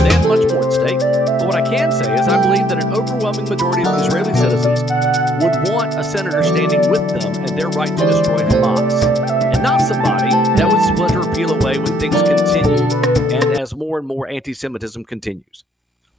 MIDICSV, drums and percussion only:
0, 0, Header, 1, 2, 480
1, 0, Start_track
1, 0, Tempo, 517241
1, 209, Time_signature, 4, 2, 24, 8
1, 12600, End_track
2, 0, Start_track
2, 0, Title_t, "Drums"
2, 94, Note_on_c, 9, 38, 94
2, 95, Note_on_c, 9, 82, 54
2, 187, Note_off_c, 9, 38, 0
2, 188, Note_off_c, 9, 82, 0
2, 208, Note_on_c, 9, 82, 65
2, 301, Note_off_c, 9, 82, 0
2, 333, Note_on_c, 9, 82, 43
2, 425, Note_off_c, 9, 82, 0
2, 452, Note_on_c, 9, 82, 83
2, 545, Note_off_c, 9, 82, 0
2, 576, Note_on_c, 9, 82, 53
2, 669, Note_off_c, 9, 82, 0
2, 686, Note_on_c, 9, 82, 80
2, 778, Note_off_c, 9, 82, 0
2, 816, Note_on_c, 9, 82, 53
2, 909, Note_off_c, 9, 82, 0
2, 927, Note_on_c, 9, 82, 83
2, 1020, Note_off_c, 9, 82, 0
2, 1051, Note_on_c, 9, 82, 53
2, 1144, Note_off_c, 9, 82, 0
2, 1174, Note_on_c, 9, 82, 68
2, 1267, Note_off_c, 9, 82, 0
2, 1291, Note_on_c, 9, 82, 48
2, 1384, Note_off_c, 9, 82, 0
2, 1406, Note_on_c, 9, 82, 80
2, 1499, Note_off_c, 9, 82, 0
2, 1534, Note_on_c, 9, 82, 56
2, 1627, Note_off_c, 9, 82, 0
2, 1646, Note_on_c, 9, 82, 64
2, 1739, Note_off_c, 9, 82, 0
2, 1773, Note_on_c, 9, 82, 47
2, 1866, Note_off_c, 9, 82, 0
2, 1885, Note_on_c, 9, 82, 87
2, 1978, Note_off_c, 9, 82, 0
2, 2014, Note_on_c, 9, 82, 50
2, 2107, Note_off_c, 9, 82, 0
2, 2128, Note_on_c, 9, 82, 65
2, 2221, Note_off_c, 9, 82, 0
2, 2252, Note_on_c, 9, 82, 47
2, 2345, Note_off_c, 9, 82, 0
2, 2373, Note_on_c, 9, 82, 84
2, 2466, Note_off_c, 9, 82, 0
2, 2497, Note_on_c, 9, 82, 52
2, 2590, Note_off_c, 9, 82, 0
2, 2606, Note_on_c, 9, 82, 81
2, 2699, Note_off_c, 9, 82, 0
2, 2736, Note_on_c, 9, 82, 51
2, 2829, Note_off_c, 9, 82, 0
2, 2848, Note_on_c, 9, 82, 82
2, 2941, Note_off_c, 9, 82, 0
2, 2972, Note_on_c, 9, 82, 53
2, 3065, Note_off_c, 9, 82, 0
2, 3095, Note_on_c, 9, 82, 72
2, 3188, Note_off_c, 9, 82, 0
2, 3213, Note_on_c, 9, 82, 47
2, 3305, Note_off_c, 9, 82, 0
2, 3328, Note_on_c, 9, 82, 81
2, 3420, Note_off_c, 9, 82, 0
2, 3456, Note_on_c, 9, 82, 57
2, 3548, Note_off_c, 9, 82, 0
2, 3568, Note_on_c, 9, 82, 62
2, 3661, Note_off_c, 9, 82, 0
2, 3695, Note_on_c, 9, 82, 51
2, 3787, Note_off_c, 9, 82, 0
2, 3807, Note_on_c, 9, 82, 86
2, 3900, Note_off_c, 9, 82, 0
2, 3936, Note_on_c, 9, 82, 49
2, 4029, Note_off_c, 9, 82, 0
2, 4050, Note_on_c, 9, 82, 61
2, 4142, Note_off_c, 9, 82, 0
2, 4173, Note_on_c, 9, 82, 47
2, 4266, Note_off_c, 9, 82, 0
2, 4293, Note_on_c, 9, 82, 82
2, 4386, Note_off_c, 9, 82, 0
2, 4417, Note_on_c, 9, 82, 54
2, 4510, Note_off_c, 9, 82, 0
2, 4526, Note_on_c, 9, 82, 82
2, 4619, Note_off_c, 9, 82, 0
2, 4657, Note_on_c, 9, 82, 53
2, 4750, Note_off_c, 9, 82, 0
2, 4768, Note_on_c, 9, 82, 81
2, 4861, Note_off_c, 9, 82, 0
2, 4891, Note_on_c, 9, 82, 55
2, 4984, Note_off_c, 9, 82, 0
2, 5015, Note_on_c, 9, 82, 68
2, 5108, Note_off_c, 9, 82, 0
2, 5132, Note_on_c, 9, 82, 51
2, 5225, Note_off_c, 9, 82, 0
2, 5247, Note_on_c, 9, 82, 82
2, 5339, Note_off_c, 9, 82, 0
2, 5375, Note_on_c, 9, 82, 55
2, 5467, Note_off_c, 9, 82, 0
2, 5488, Note_on_c, 9, 82, 66
2, 5580, Note_off_c, 9, 82, 0
2, 5613, Note_on_c, 9, 82, 49
2, 5706, Note_off_c, 9, 82, 0
2, 5726, Note_on_c, 9, 82, 88
2, 5819, Note_off_c, 9, 82, 0
2, 5855, Note_on_c, 9, 82, 49
2, 5948, Note_off_c, 9, 82, 0
2, 5969, Note_on_c, 9, 82, 61
2, 6062, Note_off_c, 9, 82, 0
2, 6093, Note_on_c, 9, 82, 47
2, 6186, Note_off_c, 9, 82, 0
2, 6213, Note_on_c, 9, 82, 82
2, 6306, Note_off_c, 9, 82, 0
2, 6337, Note_on_c, 9, 82, 54
2, 6430, Note_off_c, 9, 82, 0
2, 6446, Note_on_c, 9, 82, 81
2, 6539, Note_off_c, 9, 82, 0
2, 6576, Note_on_c, 9, 82, 54
2, 6669, Note_off_c, 9, 82, 0
2, 6687, Note_on_c, 9, 82, 80
2, 6780, Note_off_c, 9, 82, 0
2, 6811, Note_on_c, 9, 82, 55
2, 6904, Note_off_c, 9, 82, 0
2, 6934, Note_on_c, 9, 82, 70
2, 7027, Note_off_c, 9, 82, 0
2, 7052, Note_on_c, 9, 82, 47
2, 7145, Note_off_c, 9, 82, 0
2, 7166, Note_on_c, 9, 82, 84
2, 7259, Note_off_c, 9, 82, 0
2, 7295, Note_on_c, 9, 82, 57
2, 7388, Note_off_c, 9, 82, 0
2, 7407, Note_on_c, 9, 82, 62
2, 7500, Note_off_c, 9, 82, 0
2, 7533, Note_on_c, 9, 82, 49
2, 7626, Note_off_c, 9, 82, 0
2, 7646, Note_on_c, 9, 82, 90
2, 7739, Note_off_c, 9, 82, 0
2, 7775, Note_on_c, 9, 82, 49
2, 7868, Note_off_c, 9, 82, 0
2, 7889, Note_on_c, 9, 82, 62
2, 7892, Note_on_c, 9, 64, 80
2, 7981, Note_off_c, 9, 82, 0
2, 7985, Note_off_c, 9, 64, 0
2, 8012, Note_on_c, 9, 82, 45
2, 8105, Note_off_c, 9, 82, 0
2, 8132, Note_on_c, 9, 82, 79
2, 8225, Note_off_c, 9, 82, 0
2, 8257, Note_on_c, 9, 82, 54
2, 8350, Note_off_c, 9, 82, 0
2, 8366, Note_on_c, 9, 82, 82
2, 8372, Note_on_c, 9, 60, 66
2, 8372, Note_on_c, 9, 64, 66
2, 8458, Note_off_c, 9, 82, 0
2, 8464, Note_off_c, 9, 60, 0
2, 8464, Note_off_c, 9, 64, 0
2, 8496, Note_on_c, 9, 82, 56
2, 8588, Note_off_c, 9, 82, 0
2, 8607, Note_on_c, 9, 82, 81
2, 8699, Note_off_c, 9, 82, 0
2, 8731, Note_on_c, 9, 82, 54
2, 8735, Note_on_c, 9, 60, 48
2, 8824, Note_off_c, 9, 82, 0
2, 8828, Note_off_c, 9, 60, 0
2, 8850, Note_on_c, 9, 64, 70
2, 8854, Note_on_c, 9, 82, 72
2, 8943, Note_off_c, 9, 64, 0
2, 8947, Note_off_c, 9, 82, 0
2, 8971, Note_on_c, 9, 82, 48
2, 9064, Note_off_c, 9, 82, 0
2, 9086, Note_on_c, 9, 82, 78
2, 9089, Note_on_c, 9, 61, 67
2, 9179, Note_off_c, 9, 82, 0
2, 9182, Note_off_c, 9, 61, 0
2, 9214, Note_on_c, 9, 82, 53
2, 9307, Note_off_c, 9, 82, 0
2, 9326, Note_on_c, 9, 82, 64
2, 9329, Note_on_c, 9, 60, 60
2, 9329, Note_on_c, 9, 61, 61
2, 9419, Note_off_c, 9, 82, 0
2, 9422, Note_off_c, 9, 60, 0
2, 9422, Note_off_c, 9, 61, 0
2, 9453, Note_on_c, 9, 82, 47
2, 9546, Note_off_c, 9, 82, 0
2, 9565, Note_on_c, 9, 82, 88
2, 9658, Note_off_c, 9, 82, 0
2, 9695, Note_on_c, 9, 82, 49
2, 9787, Note_off_c, 9, 82, 0
2, 9808, Note_on_c, 9, 82, 61
2, 9813, Note_on_c, 9, 64, 76
2, 9901, Note_off_c, 9, 82, 0
2, 9906, Note_off_c, 9, 64, 0
2, 9932, Note_on_c, 9, 82, 45
2, 10025, Note_off_c, 9, 82, 0
2, 10052, Note_on_c, 9, 82, 85
2, 10145, Note_off_c, 9, 82, 0
2, 10177, Note_on_c, 9, 82, 53
2, 10269, Note_off_c, 9, 82, 0
2, 10285, Note_on_c, 9, 82, 81
2, 10292, Note_on_c, 9, 60, 67
2, 10292, Note_on_c, 9, 64, 69
2, 10378, Note_off_c, 9, 82, 0
2, 10384, Note_off_c, 9, 60, 0
2, 10384, Note_off_c, 9, 64, 0
2, 10416, Note_on_c, 9, 82, 53
2, 10508, Note_off_c, 9, 82, 0
2, 10527, Note_on_c, 9, 82, 84
2, 10620, Note_off_c, 9, 82, 0
2, 10651, Note_on_c, 9, 82, 56
2, 10655, Note_on_c, 9, 60, 48
2, 10743, Note_off_c, 9, 82, 0
2, 10748, Note_off_c, 9, 60, 0
2, 10770, Note_on_c, 9, 64, 69
2, 10774, Note_on_c, 9, 82, 71
2, 10862, Note_off_c, 9, 64, 0
2, 10867, Note_off_c, 9, 82, 0
2, 10891, Note_on_c, 9, 82, 51
2, 10984, Note_off_c, 9, 82, 0
2, 11006, Note_on_c, 9, 82, 78
2, 11009, Note_on_c, 9, 61, 65
2, 11098, Note_off_c, 9, 82, 0
2, 11102, Note_off_c, 9, 61, 0
2, 11134, Note_on_c, 9, 82, 56
2, 11226, Note_off_c, 9, 82, 0
2, 11246, Note_on_c, 9, 82, 65
2, 11249, Note_on_c, 9, 60, 61
2, 11249, Note_on_c, 9, 61, 61
2, 11339, Note_off_c, 9, 82, 0
2, 11342, Note_off_c, 9, 60, 0
2, 11342, Note_off_c, 9, 61, 0
2, 11373, Note_on_c, 9, 82, 47
2, 11466, Note_off_c, 9, 82, 0
2, 11485, Note_on_c, 9, 82, 89
2, 11578, Note_off_c, 9, 82, 0
2, 11615, Note_on_c, 9, 82, 50
2, 11708, Note_off_c, 9, 82, 0
2, 11728, Note_on_c, 9, 82, 64
2, 11733, Note_on_c, 9, 64, 77
2, 11821, Note_off_c, 9, 82, 0
2, 11826, Note_off_c, 9, 64, 0
2, 11852, Note_on_c, 9, 82, 45
2, 11945, Note_off_c, 9, 82, 0
2, 11972, Note_on_c, 9, 82, 80
2, 12065, Note_off_c, 9, 82, 0
2, 12097, Note_on_c, 9, 37, 87
2, 12097, Note_on_c, 9, 82, 54
2, 12189, Note_off_c, 9, 37, 0
2, 12190, Note_off_c, 9, 82, 0
2, 12206, Note_on_c, 9, 82, 82
2, 12211, Note_on_c, 9, 60, 69
2, 12211, Note_on_c, 9, 64, 67
2, 12298, Note_off_c, 9, 82, 0
2, 12304, Note_off_c, 9, 60, 0
2, 12304, Note_off_c, 9, 64, 0
2, 12336, Note_on_c, 9, 82, 55
2, 12429, Note_off_c, 9, 82, 0
2, 12446, Note_on_c, 9, 82, 83
2, 12452, Note_on_c, 9, 37, 87
2, 12539, Note_off_c, 9, 82, 0
2, 12545, Note_off_c, 9, 37, 0
2, 12571, Note_on_c, 9, 82, 54
2, 12600, Note_off_c, 9, 82, 0
2, 12600, End_track
0, 0, End_of_file